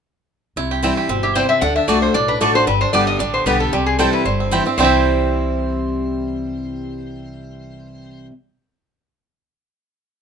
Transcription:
0.56 0.90 C2 medium
0.56 1.07 C3 medium
0.56 0.94 E4 medium
0.71 0.96 G4 medium
0.83 1.08 E3 medium
0.83 1.08 G3 medium
0.83 1.21 G3 medium
0.83 0.92 C4 medium
0.83 1.08 C4 medium
0.83 0.92 E4 medium
0.83 1.08 E4 medium
0.83 0.93 C5 loud
0.83 0.93 G5 loud
0.97 1.33 G4 medium
1.09 1.42 G1 medium
1.09 1.34 B2 medium
1.09 1.47 C4 medium
1.23 1.60 E4 soft
1.23 1.35 G4 medium
1.35 1.60 C3 medium
1.35 1.62 G3 medium
1.35 1.45 C4 medium
1.35 1.45 E4 medium
1.35 1.49 C5 medium
1.35 1.45 C5 medium
1.35 1.45 G5 medium
1.49 1.62 C4 medium
1.49 1.61 E5 medium
1.61 1.78 D2 medium
1.61 1.87 D3 medium
1.61 1.75 D4 medium
1.61 1.75 F#5 loud
1.76 2.01 D4 medium
1.76 1.87 E5 medium
1.88 2.10 C2 medium
1.88 2.13 D3 medium
1.88 1.97 A3 medium
1.88 2.26 A3 medium
1.88 2.13 A3 medium
1.88 2.14 D4 medium
1.88 1.98 F#4 loud
1.88 2.14 F#4 medium
1.88 2.02 D5 medium
1.88 1.98 D5 loud
1.88 1.98 A5 medium
2.02 2.13 D4 medium
2.02 2.14 C5 medium
2.14 2.37 B1 medium
2.14 2.65 A2 medium
2.14 2.28 D4 medium
2.14 2.28 D5 loud
2.28 2.54 D4 soft
2.28 2.40 B4 medium
2.41 2.63 A1 medium
2.41 2.54 D3 medium
2.41 2.50 A3 medium
2.41 2.54 A3 medium
2.41 2.67 A3 medium
2.41 2.55 D4 medium
2.41 2.50 F#4 medium
2.41 2.54 F#4 medium
2.41 2.54 A4 medium
2.41 2.51 D5 medium
2.41 2.51 A5 loud
2.55 2.67 D4 medium
2.55 2.67 D4 soft
2.55 2.67 F#4 medium
2.55 2.66 C5 loud
2.67 2.84 G1 medium
2.67 3.17 G2 medium
2.67 2.93 G3 medium
2.67 2.80 B4 medium
2.81 3.07 D4 medium
2.81 2.93 C5 medium
2.93 3.16 G1 medium
2.93 3.19 D3 medium
2.93 3.19 G3 medium
2.93 3.20 G3 medium
2.93 3.03 B3 medium
2.93 3.19 B3 medium
2.93 3.03 G4 medium
2.93 3.19 G4 medium
2.93 3.06 D5 medium
2.93 3.03 D5 medium
2.93 3.04 G5 loud
3.07 3.44 D4 medium
3.07 3.19 D#5 loud
3.19 3.42 A1 medium
3.19 3.45 D3 medium
3.19 3.73 G3 medium
3.19 3.33 D5 medium
3.34 3.59 B3 medium
3.34 3.46 C5 medium
3.46 3.68 B1 medium
3.46 3.71 D3 medium
3.46 3.72 G3 medium
3.46 3.56 B3 medium
3.46 3.72 B3 medium
3.46 3.56 G4 medium
3.46 4.52 G4 medium
3.46 3.72 G4 loud
3.46 3.60 B4 medium
3.46 3.56 D5 loud
3.46 3.56 G5 medium
3.60 3.73 B3 medium
3.60 3.72 A4 medium
3.73 4.23 C3 medium
3.73 3.98 G3 medium
3.73 3.86 G4 medium
3.86 3.98 G#4 medium
3.98 4.24 E3 medium
3.98 4.24 G3 medium
3.98 4.08 C4 medium
3.98 4.25 C4 medium
3.98 4.09 E4 loud
3.98 4.25 E4 loud
3.98 4.13 A4 medium
3.98 4.09 C5 loud
3.98 4.09 G5 loud
4.13 4.49 E4 medium
4.13 4.25 B4 medium
4.25 4.59 G1 medium
4.25 4.76 G2 medium
4.25 4.63 G3 medium
4.25 4.69 C5 medium
4.40 4.65 C4 medium
4.51 4.65 E3 medium
4.51 4.65 G3 medium
4.51 4.61 C4 medium
4.51 4.66 C4 medium
4.51 4.62 E4 medium
4.51 4.64 E4 medium
4.51 4.79 G4 medium
4.51 4.62 C5 medium
4.51 4.62 G5 medium
4.66 4.79 C4 medium
4.66 4.78 C4 soft
4.66 4.78 E4 medium
4.78 8.26 C2 loud
4.78 8.30 C3 medium
4.78 8.31 E3 medium
4.78 8.27 G3 medium
4.78 8.32 G3 medium
4.78 8.30 C4 medium
4.78 8.32 C4 medium
4.78 8.29 C4 medium
4.78 8.31 E4 medium
4.78 8.32 E4 medium
4.78 8.26 C5 medium
4.78 8.32 C5 medium
4.78 8.33 G5 medium
4.83 8.31 E4 medium
4.83 8.33 G4 medium

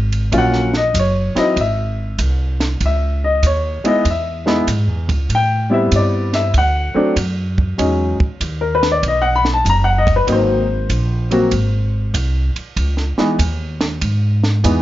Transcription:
0.00 0.30 G#1 medium
0.12 ride soft
0.32 0.92 A#1 medium
0.32 0.69 F#3 medium
0.32 0.70 A#3 medium
0.32 0.70 C#4 medium
0.32 0.70 F4 medium
0.32 kick soft
0.32 ride medium
0.38 0.76 F#5 medium
0.53 snare soft
0.74 0.95 D#5 medium
0.74 snare soft
0.94 1.33 F#1 medium
0.94 kick soft
0.94 hi-hat pedal medium
0.94 ride medium
0.99 1.37 C#5 medium
1.35 1.54 F#3 medium
1.35 1.54 C4 medium
1.35 1.55 D#4 medium
1.35 1.55 E4 medium
1.35 1.57 D#5 medium
1.35 muted upright bass stroke soft
1.35 snare soft
1.35 ride soft
1.56 2.16 G#1 medium
1.56 kick soft
1.56 ride medium
1.61 2.17 E5 medium
2.18 2.79 C2 medium
2.18 kick soft
2.18 hi-hat pedal medium
2.18 ride medium
2.60 snare medium
2.60 ride soft
2.81 3.41 C#2 medium
2.81 kick soft
2.81 ride medium
2.86 3.24 E5 medium
3.24 3.43 D#5 medium
3.42 3.81 D#2 medium
3.42 kick soft
3.42 hi-hat pedal medium
3.42 ride medium
3.46 3.85 C#5 medium
3.84 4.03 G#3 medium
3.84 4.03 B3 medium
3.84 4.03 D#4 medium
3.84 4.03 E4 medium
3.84 4.06 D#5 medium
3.84 muted upright bass stroke soft
3.84 ride soft
4.05 4.65 E2 medium
4.05 kick soft
4.05 ride medium
4.11 4.66 E5 medium
4.46 4.65 G#3 medium
4.46 4.65 B3 medium
4.46 4.65 D#4 medium
4.46 4.66 E4 medium
4.46 snare medium
4.67 4.87 G#2 medium
4.67 kick soft
4.67 hi-hat pedal medium
4.67 ride medium
4.87 5.07 E2 medium
5.08 5.27 C#2 medium
5.08 kick soft
5.08 ride soft
5.29 5.89 A2 medium
5.29 kick soft
5.29 ride medium
5.35 5.72 G5 loud
5.70 6.49 G3 medium
5.70 6.49 B3 medium
5.70 6.49 C4 medium
5.70 6.49 E4 medium
5.70 5.92 E5 medium
5.92 6.52 G2 medium
5.92 kick soft
5.92 hi-hat pedal medium
5.92 ride medium
5.96 6.34 D5 medium
6.33 6.54 E5 medium
6.33 snare soft
6.33 ride soft
6.54 6.92 D2 medium
6.54 kick soft
6.54 ride medium
6.58 7.14 F#5 medium
6.94 7.13 F#3 medium
6.94 7.13 A3 medium
6.94 7.14 C4 medium
6.94 7.14 D4 medium
6.94 muted upright bass stroke soft
7.16 7.76 F#2 medium
7.16 kick soft
7.16 hi-hat pedal medium
7.16 ride medium
7.58 kick medium
7.78 8.17 E2 medium
7.78 8.15 F#3 medium
7.78 8.16 G#3 medium
7.78 8.16 C#4 medium
7.78 8.16 D#4 medium
7.78 kick soft
7.78 ride medium
8.20 muted upright bass stroke soft
8.20 kick medium
8.40 9.01 D#2 medium
8.40 kick soft
8.40 hi-hat pedal medium
8.40 ride medium
8.61 8.81 A#4 medium
8.75 8.88 B4 loud
8.83 snare medium
8.83 ride soft
8.92 9.02 D5 medium
9.03 9.63 B1 medium
9.03 kick soft
9.03 ride medium
9.08 9.25 D#5 medium
9.22 9.43 F#5 medium
9.36 9.50 B5 loud
9.45 snare medium
9.54 9.64 A5 medium
9.65 10.25 F#1 medium
9.65 kick soft
9.65 hi-hat pedal medium
9.65 ride medium
9.70 9.87 A#5 loud
9.84 10.05 F#5 medium
9.98 10.12 D#5 medium
10.07 kick medium
10.07 ride soft
10.16 10.26 B4 medium
10.27 10.87 G#1 medium
10.27 10.65 F#3 medium
10.27 10.65 A#3 medium
10.27 10.65 C4 medium
10.27 10.66 D#4 medium
10.27 kick soft
10.27 ride medium
10.32 12.13 C5 medium
10.89 11.50 A#1 medium
10.89 kick soft
10.89 hi-hat pedal soft
10.89 ride medium
11.31 11.49 F#3 medium
11.31 11.50 A#3 medium
11.31 11.50 C4 medium
11.31 11.50 F#4 medium
11.31 ride medium
11.51 12.12 G#1 medium
11.51 kick soft
11.51 ride medium
12.14 12.53 C2 medium
12.14 kick soft
12.14 hi-hat pedal medium
12.14 ride medium
12.56 muted upright bass stroke soft
12.56 ride soft
12.76 13.15 C#2 medium
12.76 kick soft
12.76 ride medium
12.97 snare soft
13.18 13.37 E3 medium
13.18 13.37 G#3 medium
13.18 13.37 B3 medium
13.18 13.38 D#4 medium
13.18 snare soft
13.39 13.99 D#2 medium
13.39 kick soft
13.39 hi-hat pedal medium
13.39 ride medium
13.81 snare medium
13.81 ride soft
14.01 14.62 G#2 medium
14.01 kick soft
14.01 ride medium
14.43 snare medium
14.64 14.81 E2 medium
14.64 14.81 E3 medium
14.64 14.81 G#3 medium
14.64 14.81 B3 medium
14.64 14.81 D#4 medium
14.64 kick soft
14.64 hi-hat pedal medium
14.64 ride medium

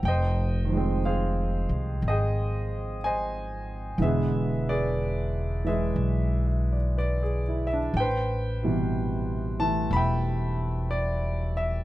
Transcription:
0.03 1.64 F1 medium
0.03 0.99 G5 medium
0.08 1.04 C5 medium
0.08 1.99 D#5 medium
0.65 3.95 D#3 soft
0.69 3.98 F3 soft
0.69 3.99 G#3 soft
0.77 4.02 C4 medium
1.05 2.08 G#4 soft
1.05 2.97 C5 medium
1.05 1.98 F5 medium
1.69 1.99 C2 medium
2.02 3.95 G#1 medium
2.08 3.98 G#4 medium
2.08 3.05 D#5 medium
2.08 3.98 G5 medium
3.04 3.97 C5 medium
3.04 3.97 D#5 medium
3.04 3.96 G#5 medium
3.98 5.92 E1 medium
3.98 7.93 D3 soft
3.98 5.63 E3 soft
3.98 5.66 G#3 soft
3.98 7.95 B3 medium
4.02 4.68 G#4 medium
4.02 4.68 B4 medium
4.02 4.69 E5 medium
4.69 5.67 G#4 soft
4.69 5.66 B4 soft
4.69 5.62 D5 medium
5.65 7.94 E3 soft
5.65 7.96 G#3 soft
5.65 7.21 G#4 soft
5.65 6.96 B4 soft
5.65 6.46 E5 medium
5.96 7.89 B1 medium
6.47 6.77 E5 soft
6.73 6.97 D5 soft
6.97 7.43 B4 soft
6.97 7.65 D5 medium
7.23 7.64 G#4 soft
7.48 7.77 E4 soft
7.67 7.97 E5 medium
7.73 8.06 D4 soft
7.94 9.87 A1 medium
7.94 9.57 G5 medium
8.00 9.90 B4 medium
8.00 9.91 C5 medium
8.63 11.84 B2 soft
8.63 11.84 C3 soft
8.63 9.58 E3 soft
8.63 11.84 G3 soft
9.60 11.84 E3 soft
9.60 11.84 A3 soft
9.60 9.89 A5 medium
9.91 11.84 E1 medium
9.91 10.87 B5 medium
9.96 11.55 E5 medium
9.96 11.84 G5 medium
10.91 11.53 D5 medium
11.57 11.84 E5 medium

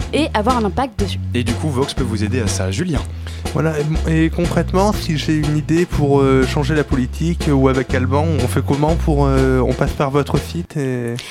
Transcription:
0.00 0.78 D#2 medium
0.00 brush sweep medium
0.00 kick soft
0.00 snare soft
0.49 kick soft
0.49 snare medium
0.49 hi-hat pedal medium
0.99 1.77 F#2 medium
0.99 brush sweep medium
0.99 kick soft
0.99 snare soft
1.48 kick soft
1.48 snare medium
1.48 hi-hat pedal medium
1.81 snare soft
1.97 2.76 F#2 medium
1.97 brush sweep soft
1.97 kick soft
1.97 snare soft
2.46 kick soft
2.46 snare medium
2.46 hi-hat pedal medium
2.96 3.75 E2 medium
2.96 brush sweep soft
2.96 kick soft
2.96 snare soft
3.45 kick soft
3.45 snare medium
3.45 hi-hat pedal medium
3.78 snare soft
3.94 4.36 C#2 medium
3.94 brush sweep soft
3.94 kick soft
3.94 snare soft
4.44 4.86 B1 medium
4.44 kick soft
4.44 snare medium
4.44 hi-hat pedal medium
4.77 snare soft
4.93 5.72 A1 medium
4.93 brush sweep medium
4.93 kick soft
4.93 snare soft
5.43 kick soft
5.43 snare medium
5.43 hi-hat pedal medium
5.76 snare soft
5.92 6.71 B1 medium
5.92 brush sweep soft
5.92 kick soft
5.92 snare soft
6.42 kick soft
6.42 snare medium
6.42 hi-hat pedal medium
6.75 snare soft
6.91 7.70 C#2 medium
6.91 brush sweep medium
6.91 kick soft
6.91 snare soft
7.40 kick soft
7.40 snare medium
7.40 hi-hat pedal medium
7.73 snare soft
7.89 8.68 F#2 medium
7.89 brush sweep soft
7.89 kick soft
7.89 snare soft
8.38 kick soft
8.38 snare medium
8.38 hi-hat pedal medium
8.72 snare soft
8.88 9.67 B1 medium
8.88 brush sweep soft
8.88 kick soft
8.88 snare soft
9.37 kick soft
9.37 snare medium
9.37 hi-hat pedal medium
9.70 snare soft
9.86 10.65 E2 medium
9.86 brush sweep soft
9.86 kick soft
9.86 snare soft
10.36 kick soft
10.36 snare medium
10.36 hi-hat pedal soft

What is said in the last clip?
et avoir un impact dessus. Et du coup, Vox peut vous aider à ça, Julien. Voilà, et, concrètement, si j'ai une idée pour euh, changer la politique euh, ou avec Alban, on fait comment pour euh, on passe par votre site et